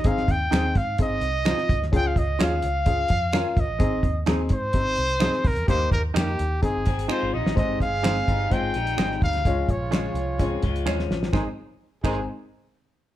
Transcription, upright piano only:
\new Staff \with { instrumentName = "Upright piano" } { \time 4/4 \key aes \major \tempo 4 = 128 <c' ees' aes'>8 r8 <c' ees' aes'>8 r8 <c' ees' aes'>8 r8 <c' ees' f'>8 r8 | <des' f' aes'>8 r8 <des' f' aes'>8 r8 <des' f' aes'>8 r8 <des' f' bes'>8 r8 | <c' ees' aes'>8 r8 <c' ees' aes'>8 r8 <c' ees' g'>8 r8 <c' ees' aes'>8 r8 | <bes ees' g'>8 r8 <bes ees' g'>8 r8 <c' ees' aes'>8 r8 <c' ees' g'>8 r8 |
<aes c' ees' c''>8 r8 <aes c' ees' c''>8 r8 <aes c' ees' c''>8 r8 <aes c' ees' c''>8 r8 | <aes des' f' des''>8 r8 <aes des' f' des''>8 r8 <aes des' f' des''>8 r8 <aes des' f' des''>8 r8 | <aes c' ees' c''>8 r4 <aes c' ees' c''>8 r2 | }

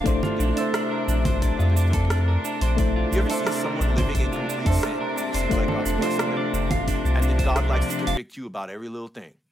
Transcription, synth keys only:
\new Staff \with { instrumentName = "Synth keys" } { \time 4/4 \key bes \lydian \tempo 4 = 88 <a d' e' c''>8. <d' c'' e''>2.~ <d' c'' e''>16 | <a d' e' c''>16 r8 <d' c'' e''>2 <d' c'' e''>4~ <d' c'' e''>16 | <a d' f' c''>8. <a d' f' c''>2.~ <a d' f' c''>16 | }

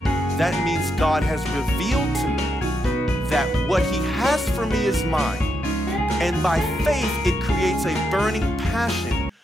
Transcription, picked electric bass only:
\new Staff \with { instrumentName = "Picked electric bass" } { \clef bass \time 4/4 \key cis \mixolydian \tempo 4 = 129 fis,,8. gis,,8. fis,,4 ais,,4. | b,,8. cis,8. b,,8 b,8 b,,4 ais,,8 | b,,8. cis,8. b,,8 b,8 b,,4 cis,8~ | cis,8. cis,8. dis,4 cis,4 b,,8 |
cis,8. dis,8. cis,4 eis,4 cis,8 | }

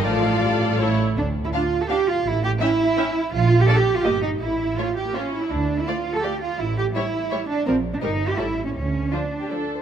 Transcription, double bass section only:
\new Staff \with { instrumentName = "Double bass section" } { \clef bass \time 3/4 \key d \minor \tempo 4 = 166 a,,2~ a,,8 r8 | d,4 r2 | a,,4 r2 | bes,,4 r4 g,,4 |
a,,4 r2 | d,4 r2 | a,,4 r2 | bes,,4 g,,4 a,,4 |
d,4 r2 | }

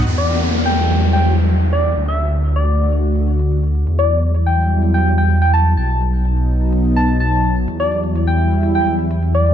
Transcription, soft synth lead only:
\new Staff \with { instrumentName = "Soft synth lead" } { \time 4/4 \key e \minor \tempo 4 = 126 r16 d''8 r8 g''8. r16 g''8 r8. d''8 | r16 e''8 r8 d''8. r2 | r16 d''8 r8 g''8. r16 g''8 g''8 g''16 a''8 | a''8 r2 a''8 a''8. r16 |
r16 d''8 r8 g''8. r16 g''8 r8. d''8 | }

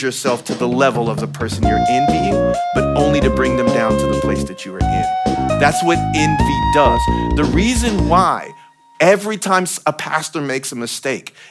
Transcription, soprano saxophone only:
\new Staff \with { instrumentName = "Soprano saxophone" } { \time 7/8 \key bes \minor \tempo 4 = 132 r2. r8 | f''4. des''8 f''8 ees''8 des''8 | c''2. r8 | ges''4. ees''8 ges''4 aes''8 |
bes''2~ bes''8 r4 | r2. r8 | }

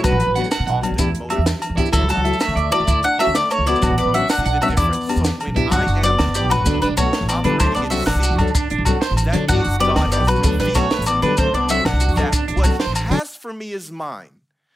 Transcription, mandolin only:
\new Staff \with { instrumentName = "Mandolin" } { \time 12/8 \key d \major \tempo 4. = 127 b'4 r1 r4 | a'8 a'4 e''4 d''4 fis''8 e''8 d''8 cis''8 d''8~ | d''8 d''8 e''8 fis''4 e''8 d''2 r4 | fis''4 d''4 d''8 b'4 b'8 cis''4 d''8 b'8 |
c''8 d''8 e''8 fis''4. r2. | fis''4 d''4 d''8 b'4 b'8 cis''4 d''8 b'8 | c''8 d''8 e''8 fis''4. r2. | }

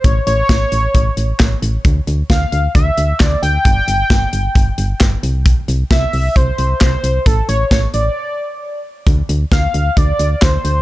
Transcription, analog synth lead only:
\new Staff \with { instrumentName = "Analog synth lead" } { \time 4/4 \key d \minor \tempo 4 = 133 cis''8 cis''2. r8 | r4 f''4 e''4 d''8 g''8~ | g''2.~ g''8 r8 | r4 e''4 c''4 c''4 |
a'8 cis''8 cis''8 d''2 r8 | r4 f''4 d''4 c''4 | }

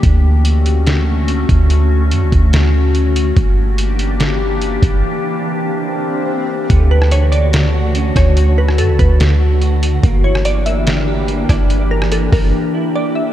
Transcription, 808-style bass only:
\new Staff \with { instrumentName = "808-style bass" } { \clef bass \time 4/4 \key d \major \tempo 4 = 144 d,2.~ d,8 d,8~ | d,4 fis,16 d,16 d,2~ d,8 | g,,2.~ g,,8 g,,8 | r1 |
d,2.~ d,8 d,8~ | d,4 fis,16 d,16 d,2~ d,8 | g,,2.~ g,,8 g,,8~ | g,,4. g,,8 r2 | }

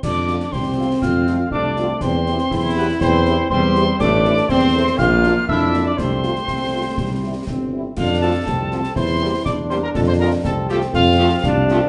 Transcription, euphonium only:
\new Staff \with { instrumentName = "Euphonium" } { \time 2/4 \key c \major \tempo 4 = 121 d'4 c'4 | f'4 d'4 | c'4. b8 | c'4 c'4 |
\key f \major d'4 c'4 | f'4 e'8. d'16 | c'2~ | c'4. r8 |
d'4 c'4 | e'4 d'4~ | d'4 c'4~ | c'4 d'4 | }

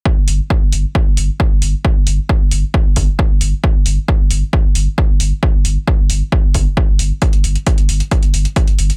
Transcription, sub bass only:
\new Staff \with { instrumentName = "Sub bass" } { \clef bass \time 4/4 \key c \minor \tempo 4 = 134 r16 g,,16 g,,16 r8 g,,16 g,,16 r8 g,,16 g,,16 r8 g,,16 g,,16 r16 | r16 g,,16 g,,16 r8 g,,16 g,,16 r8 g,,16 g,,16 r8 g,,16 g,,16 r16 | r16 g,,16 g,,16 r8 g,,16 g,,16 r8 g,,16 g,,16 r8 g,,16 g,,16 r16 | r16 g,,16 g,,16 r8 g,,16 g,,16 r8 g,,16 g,,16 r8 g,,16 g,,16 r16 |
r16 g,,16 g,,16 r8 g,,16 g,,16 r8 g,,16 g,,16 r8 g,,16 g,,16 r16 | }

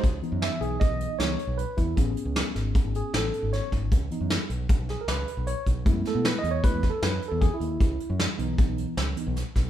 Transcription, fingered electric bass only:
\new Staff \with { instrumentName = "Fingered electric bass" } { \clef bass \time 5/4 \key cis \minor \tempo 4 = 154 cis,8 r16 fis,8 r16 b,,8 r16 b,,8 r16 cis,8 r16 b,,8 r16 e,8 | a,,8 r16 cis,8 r16 gis,,8 r16 gis,,8 r16 a,,8 r16 gis,,8 r16 gis,,8 | cis,8 r16 fis,8 r16 b,,8 r16 b,,8 r16 cis,8 r16 b,,8 r16 b,,8 | fis,8 r16 b,8 r16 e,8 r16 e,8 r16 fis,8 r16 e,8 r16 dis,8 |
cis,8 r16 fis,8 r16 b,,8 r16 b,,8 r16 cis,8 r16 b,,8 r16 b,,8 | }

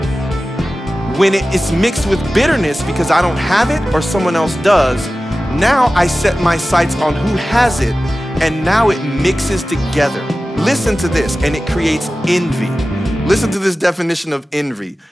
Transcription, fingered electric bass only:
\new Staff \with { instrumentName = "Fingered electric bass" } { \clef bass \time 7/8 \key d \minor \tempo 4 = 108 c,8 r8 e,,16 r16 a,,8 r8 c,16 g,,8 r16 | d,,4 a,,16 r16 c,8 r16 c,8 r16 c,16 g,,16 | a,,8 r8 d,16 r16 g,,8 r8 a,,16 e,,8 r16 | d,,4 a,,16 r16 c,8 r16 c,8 r16 c,16 d,,16 |
c,8 r8 e,,16 r16 a,,8 r8 c,16 g,,8 r16 | c,8 r4 a,8 r16 e,16 r16 c,16 c,16 r16 | d,8 r4 c8 r16 g,16 r16 d,16 a,,16 r16 | }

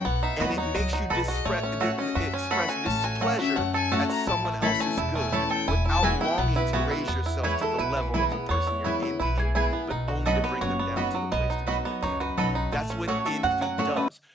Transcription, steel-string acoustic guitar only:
\new Staff \with { instrumentName = "Steel-string acoustic guitar" } { \time 4/4 \key e \major \tempo 4 = 170 << { r4 <fis b dis' fis'>8 <dis' fis'>8 r2 | r4 <a cis' fis'>8 <cis' fis'>8 r4 <a cis' fis'>4 | r4 <a cis' fis'>8 <cis' fis'>8 r4 <a cis' fis'>4 | r4 <e a cis' e'>4 r4 <e a cis' e'>4 |
r4 <e gis b fis'>8 <b fis'>8 r4 <e gis b fis'>4 | r4 <e gis b e'>4 r4 <e gis b e'>8 <b e'>8 | r4 <e gis b e'>8 <b e'>8 r4 <e gis b e'>8 <b e'>8 | r4 <fis b dis' fis'>4 r4 <fis b dis' fis'>8 <dis' fis'>8 |
r4 <fis b dis' fis'>4 r4 <fis b dis' fis'>8 <dis' fis'>8 | r4 <a cis' fis'>8 <cis' fis'>8 r4 <a cis' fis'>8 <cis' fis'>8 | } \\ { b,2 fis4 gis'4 | a2 cis'2 | a2 cis'2 | a,2 e,2 |
e,2 b,2 | e,2 b,2 | e,2 b,2 | b,2 fis,2 |
b,2 fis,2 | a2 cis'2 | } >> }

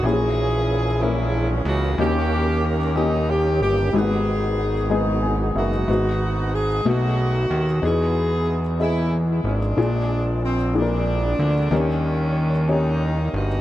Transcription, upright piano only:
<<
  \new Staff \with { instrumentName = "Upright piano" } { \time 6/8 \key gis \minor \tempo 4. = 62 <ais cis' e' g' gis'>4 r8 <ais cis' e' ais'>4 r8 | <ais cis' dis' fis' g'>4 r8 <ais cis' dis' g'>4 r8 | <gis ais b dis' fis'>4 r8 <gis b dis' gis'>4 r8 | <gis b dis' fis'>4 r8 <a b dis' fis'>4 r8 |
<b dis' gis'>4 r8 <b e' gis' dis''>4 r8 | <ais d' eis' gis'>4 r8 <ais d' eis' gis' ais'>4 r8 | <cis' dis' g' ais'>4 r8 <cis' dis' g' cis''>4 r8 | }
  \new Staff \with { instrumentName = "Upright piano" } { \clef bass \time 6/8 \key gis \minor ais,4. r4. | dis4. r4. | gis,4. r8 gis''8 e''8 | gis,4. b,4. |
e4. r4. | ais,4. r4. | dis4. r4. | }
>>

